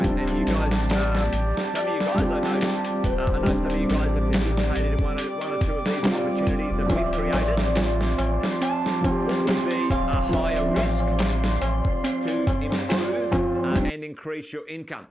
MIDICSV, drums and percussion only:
0, 0, Header, 1, 3, 480
1, 0, Start_track
1, 0, Key_signature, -1, "minor"
1, 0, Tempo, 857143
1, 24, Time_signature, 4, 2, 24, 8
1, 7788, End_track
2, 0, Start_track
2, 0, Title_t, "Tabla"
2, 3861, Note_on_c, 9, 60, 53
2, 3917, Note_off_c, 9, 60, 0
2, 3992, Note_on_c, 9, 60, 24
2, 4048, Note_off_c, 9, 60, 0
2, 4104, Note_on_c, 9, 60, 83
2, 4160, Note_off_c, 9, 60, 0
2, 4238, Note_on_c, 9, 60, 35
2, 4294, Note_off_c, 9, 60, 0
2, 4344, Note_on_c, 9, 60, 45
2, 4400, Note_off_c, 9, 60, 0
2, 4474, Note_on_c, 9, 60, 25
2, 4530, Note_off_c, 9, 60, 0
2, 4582, Note_on_c, 9, 60, 87
2, 4638, Note_off_c, 9, 60, 0
2, 4714, Note_on_c, 9, 60, 38
2, 4770, Note_off_c, 9, 60, 0
2, 4828, Note_on_c, 9, 60, 58
2, 4884, Note_off_c, 9, 60, 0
2, 4955, Note_on_c, 9, 60, 25
2, 5011, Note_off_c, 9, 60, 0
2, 5065, Note_on_c, 9, 60, 90
2, 5121, Note_off_c, 9, 60, 0
2, 5196, Note_on_c, 9, 60, 38
2, 5252, Note_off_c, 9, 60, 0
2, 5305, Note_on_c, 9, 60, 57
2, 5361, Note_off_c, 9, 60, 0
2, 5434, Note_on_c, 9, 60, 22
2, 5490, Note_off_c, 9, 60, 0
2, 5547, Note_on_c, 9, 60, 87
2, 5603, Note_off_c, 9, 60, 0
2, 5676, Note_on_c, 9, 60, 42
2, 5732, Note_off_c, 9, 60, 0
2, 5790, Note_on_c, 9, 60, 50
2, 5846, Note_off_c, 9, 60, 0
2, 5914, Note_on_c, 9, 60, 21
2, 5970, Note_off_c, 9, 60, 0
2, 6025, Note_on_c, 9, 60, 86
2, 6081, Note_off_c, 9, 60, 0
2, 6157, Note_on_c, 9, 60, 40
2, 6213, Note_off_c, 9, 60, 0
2, 6264, Note_on_c, 9, 60, 52
2, 6320, Note_off_c, 9, 60, 0
2, 6396, Note_on_c, 9, 60, 24
2, 6452, Note_off_c, 9, 60, 0
2, 6504, Note_on_c, 9, 60, 84
2, 6560, Note_off_c, 9, 60, 0
2, 6636, Note_on_c, 9, 60, 35
2, 6692, Note_off_c, 9, 60, 0
2, 6742, Note_on_c, 9, 60, 53
2, 6798, Note_off_c, 9, 60, 0
2, 6877, Note_on_c, 9, 60, 22
2, 6933, Note_off_c, 9, 60, 0
2, 6983, Note_on_c, 9, 64, 64
2, 6984, Note_on_c, 9, 60, 81
2, 7039, Note_off_c, 9, 64, 0
2, 7040, Note_off_c, 9, 60, 0
2, 7114, Note_on_c, 9, 60, 35
2, 7170, Note_off_c, 9, 60, 0
2, 7219, Note_on_c, 9, 60, 50
2, 7275, Note_off_c, 9, 60, 0
2, 7355, Note_on_c, 9, 60, 25
2, 7411, Note_off_c, 9, 60, 0
2, 7459, Note_on_c, 9, 60, 92
2, 7462, Note_on_c, 9, 64, 56
2, 7515, Note_off_c, 9, 60, 0
2, 7518, Note_off_c, 9, 64, 0
2, 7595, Note_on_c, 9, 60, 34
2, 7651, Note_off_c, 9, 60, 0
2, 7700, Note_on_c, 9, 60, 49
2, 7756, Note_off_c, 9, 60, 0
2, 7788, End_track
3, 0, Start_track
3, 0, Title_t, "Drums"
3, 23, Note_on_c, 9, 36, 109
3, 23, Note_on_c, 9, 42, 86
3, 79, Note_off_c, 9, 36, 0
3, 79, Note_off_c, 9, 42, 0
3, 154, Note_on_c, 9, 42, 44
3, 210, Note_off_c, 9, 42, 0
3, 262, Note_on_c, 9, 42, 65
3, 271, Note_on_c, 9, 38, 57
3, 318, Note_off_c, 9, 42, 0
3, 327, Note_off_c, 9, 38, 0
3, 400, Note_on_c, 9, 38, 60
3, 456, Note_off_c, 9, 38, 0
3, 502, Note_on_c, 9, 42, 85
3, 510, Note_on_c, 9, 38, 116
3, 558, Note_off_c, 9, 42, 0
3, 566, Note_off_c, 9, 38, 0
3, 642, Note_on_c, 9, 38, 42
3, 698, Note_off_c, 9, 38, 0
3, 743, Note_on_c, 9, 42, 65
3, 799, Note_off_c, 9, 42, 0
3, 881, Note_on_c, 9, 38, 43
3, 937, Note_off_c, 9, 38, 0
3, 982, Note_on_c, 9, 42, 95
3, 1038, Note_off_c, 9, 42, 0
3, 1123, Note_on_c, 9, 38, 44
3, 1179, Note_off_c, 9, 38, 0
3, 1221, Note_on_c, 9, 42, 69
3, 1222, Note_on_c, 9, 36, 96
3, 1277, Note_off_c, 9, 42, 0
3, 1278, Note_off_c, 9, 36, 0
3, 1361, Note_on_c, 9, 38, 34
3, 1417, Note_off_c, 9, 38, 0
3, 1461, Note_on_c, 9, 42, 86
3, 1470, Note_on_c, 9, 38, 105
3, 1517, Note_off_c, 9, 42, 0
3, 1526, Note_off_c, 9, 38, 0
3, 1593, Note_on_c, 9, 42, 43
3, 1649, Note_off_c, 9, 42, 0
3, 1703, Note_on_c, 9, 36, 89
3, 1703, Note_on_c, 9, 42, 66
3, 1759, Note_off_c, 9, 36, 0
3, 1759, Note_off_c, 9, 42, 0
3, 1832, Note_on_c, 9, 36, 96
3, 1888, Note_off_c, 9, 36, 0
3, 1940, Note_on_c, 9, 42, 83
3, 1942, Note_on_c, 9, 36, 110
3, 1996, Note_off_c, 9, 42, 0
3, 1998, Note_off_c, 9, 36, 0
3, 2071, Note_on_c, 9, 42, 46
3, 2127, Note_off_c, 9, 42, 0
3, 2181, Note_on_c, 9, 42, 62
3, 2190, Note_on_c, 9, 38, 45
3, 2237, Note_off_c, 9, 42, 0
3, 2246, Note_off_c, 9, 38, 0
3, 2424, Note_on_c, 9, 42, 90
3, 2432, Note_on_c, 9, 38, 115
3, 2480, Note_off_c, 9, 42, 0
3, 2488, Note_off_c, 9, 38, 0
3, 2561, Note_on_c, 9, 38, 56
3, 2617, Note_off_c, 9, 38, 0
3, 2663, Note_on_c, 9, 42, 64
3, 2719, Note_off_c, 9, 42, 0
3, 2792, Note_on_c, 9, 36, 91
3, 2848, Note_off_c, 9, 36, 0
3, 2901, Note_on_c, 9, 42, 91
3, 2957, Note_off_c, 9, 42, 0
3, 3032, Note_on_c, 9, 42, 44
3, 3088, Note_off_c, 9, 42, 0
3, 3143, Note_on_c, 9, 36, 102
3, 3143, Note_on_c, 9, 42, 72
3, 3199, Note_off_c, 9, 36, 0
3, 3199, Note_off_c, 9, 42, 0
3, 3280, Note_on_c, 9, 38, 52
3, 3336, Note_off_c, 9, 38, 0
3, 3381, Note_on_c, 9, 42, 83
3, 3390, Note_on_c, 9, 38, 109
3, 3437, Note_off_c, 9, 42, 0
3, 3446, Note_off_c, 9, 38, 0
3, 3622, Note_on_c, 9, 36, 91
3, 3622, Note_on_c, 9, 42, 64
3, 3678, Note_off_c, 9, 36, 0
3, 3678, Note_off_c, 9, 42, 0
3, 3861, Note_on_c, 9, 42, 88
3, 3863, Note_on_c, 9, 36, 103
3, 3917, Note_off_c, 9, 42, 0
3, 3919, Note_off_c, 9, 36, 0
3, 3992, Note_on_c, 9, 42, 46
3, 4048, Note_off_c, 9, 42, 0
3, 4103, Note_on_c, 9, 42, 66
3, 4111, Note_on_c, 9, 38, 52
3, 4159, Note_off_c, 9, 42, 0
3, 4167, Note_off_c, 9, 38, 0
3, 4242, Note_on_c, 9, 38, 60
3, 4298, Note_off_c, 9, 38, 0
3, 4342, Note_on_c, 9, 42, 90
3, 4351, Note_on_c, 9, 38, 111
3, 4398, Note_off_c, 9, 42, 0
3, 4407, Note_off_c, 9, 38, 0
3, 4484, Note_on_c, 9, 38, 39
3, 4540, Note_off_c, 9, 38, 0
3, 4584, Note_on_c, 9, 42, 66
3, 4640, Note_off_c, 9, 42, 0
3, 4723, Note_on_c, 9, 38, 50
3, 4779, Note_off_c, 9, 38, 0
3, 4825, Note_on_c, 9, 42, 90
3, 4881, Note_off_c, 9, 42, 0
3, 4962, Note_on_c, 9, 38, 44
3, 5018, Note_off_c, 9, 38, 0
3, 5064, Note_on_c, 9, 36, 103
3, 5065, Note_on_c, 9, 42, 72
3, 5120, Note_off_c, 9, 36, 0
3, 5121, Note_off_c, 9, 42, 0
3, 5204, Note_on_c, 9, 38, 35
3, 5260, Note_off_c, 9, 38, 0
3, 5304, Note_on_c, 9, 42, 83
3, 5313, Note_on_c, 9, 38, 111
3, 5360, Note_off_c, 9, 42, 0
3, 5369, Note_off_c, 9, 38, 0
3, 5436, Note_on_c, 9, 42, 42
3, 5492, Note_off_c, 9, 42, 0
3, 5545, Note_on_c, 9, 36, 95
3, 5547, Note_on_c, 9, 42, 67
3, 5601, Note_off_c, 9, 36, 0
3, 5603, Note_off_c, 9, 42, 0
3, 5675, Note_on_c, 9, 36, 90
3, 5731, Note_off_c, 9, 36, 0
3, 5784, Note_on_c, 9, 36, 108
3, 5785, Note_on_c, 9, 42, 82
3, 5840, Note_off_c, 9, 36, 0
3, 5841, Note_off_c, 9, 42, 0
3, 5916, Note_on_c, 9, 42, 46
3, 5972, Note_off_c, 9, 42, 0
3, 6027, Note_on_c, 9, 42, 66
3, 6035, Note_on_c, 9, 38, 46
3, 6083, Note_off_c, 9, 42, 0
3, 6091, Note_off_c, 9, 38, 0
3, 6265, Note_on_c, 9, 42, 94
3, 6274, Note_on_c, 9, 38, 117
3, 6321, Note_off_c, 9, 42, 0
3, 6330, Note_off_c, 9, 38, 0
3, 6405, Note_on_c, 9, 38, 55
3, 6461, Note_off_c, 9, 38, 0
3, 6505, Note_on_c, 9, 42, 64
3, 6561, Note_off_c, 9, 42, 0
3, 6635, Note_on_c, 9, 36, 100
3, 6691, Note_off_c, 9, 36, 0
3, 6745, Note_on_c, 9, 42, 90
3, 6801, Note_off_c, 9, 42, 0
3, 6876, Note_on_c, 9, 42, 42
3, 6932, Note_off_c, 9, 42, 0
3, 6984, Note_on_c, 9, 36, 104
3, 6984, Note_on_c, 9, 42, 68
3, 7040, Note_off_c, 9, 36, 0
3, 7040, Note_off_c, 9, 42, 0
3, 7124, Note_on_c, 9, 38, 53
3, 7180, Note_off_c, 9, 38, 0
3, 7225, Note_on_c, 9, 42, 81
3, 7233, Note_on_c, 9, 38, 115
3, 7281, Note_off_c, 9, 42, 0
3, 7289, Note_off_c, 9, 38, 0
3, 7462, Note_on_c, 9, 42, 67
3, 7463, Note_on_c, 9, 36, 98
3, 7518, Note_off_c, 9, 42, 0
3, 7519, Note_off_c, 9, 36, 0
3, 7703, Note_on_c, 9, 36, 111
3, 7703, Note_on_c, 9, 42, 90
3, 7759, Note_off_c, 9, 36, 0
3, 7759, Note_off_c, 9, 42, 0
3, 7788, End_track
0, 0, End_of_file